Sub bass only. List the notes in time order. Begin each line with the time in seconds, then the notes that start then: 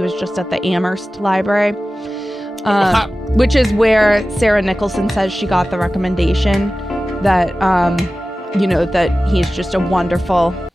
2.92 D1
3.28 C2
3.64 D1
5.45 F1
5.81 D1
6.17 C2
6.54 D1
8.71 D1
9.07 C2
9.43 D1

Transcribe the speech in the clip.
was just at the Amherst Library, um, which is where Sarah Nicholson says she got the recommendation that um, you know that he's just a wonderful,